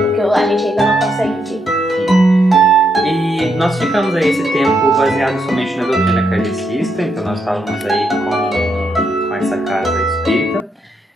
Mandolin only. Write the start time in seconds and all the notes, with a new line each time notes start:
Already playing: F#5
0.36 G#5
0.79 A5
1.01 F#5
1.66 E5
1.90 B4
2.08 B5
2.51 A5
2.95 G#5
3.39 F#5
3.61 F#5
3.80 E5
4.03 D5
4.22 C#5
4.45 C#5
4.65 A4
5.06 B4
5.27 C#5
5.49 B4
5.82 D5
5.92 E5
7.67 F#5
7.89 G#5
8.10 F#5
8.31 D5
8.51 C#5
8.95 E5
9.66 F#5
9.85 E5
10.25 C#5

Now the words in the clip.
O que a gente ainda não consegue ver. Sim. E nós ficamos aí esse tempo baseado somente na doutrina kardecista, então nós estávamos aí com, com essa casa espírita